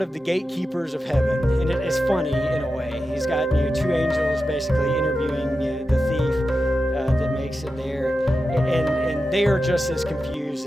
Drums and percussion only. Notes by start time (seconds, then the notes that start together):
1.13 darbuka dum
1.43 darbuka dum
1.73 darbuka tek
1.88 darbuka ka
2.18 darbuka ka
2.33 darbuka dum
2.47 darbuka ka
2.62 darbuka ka
2.91 darbuka tek
3.22 darbuka ka
3.36 darbuka ka
3.51 darbuka dum
3.81 darbuka dum
4.10 darbuka tek
4.26 darbuka ka
4.55 darbuka ka
4.69 darbuka dum
4.85 darbuka ka
5.00 darbuka ka
5.29 darbuka tek
5.59 darbuka ka
5.74 darbuka ka
5.89 darbuka dum
6.19 darbuka dum
6.48 darbuka tek
6.63 darbuka ka
6.93 darbuka ka
7.08 darbuka dum
7.23 darbuka ka
7.67 darbuka tek
7.98 darbuka ka
8.13 darbuka ka
8.28 darbuka dum
8.57 darbuka dum
8.87 darbuka tek
9.02 darbuka ka
9.17 darbuka ka
9.31 darbuka ka
9.46 darbuka dum
9.62 darbuka ka
9.76 darbuka ka
10.06 darbuka tek
10.21 darbuka ka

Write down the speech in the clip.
of the gatekeepers of heaven. And it, it's funny in a way. He's got you know, two angels basically interviewing you know, the thief uh, that makes it there. And, and they are just as confused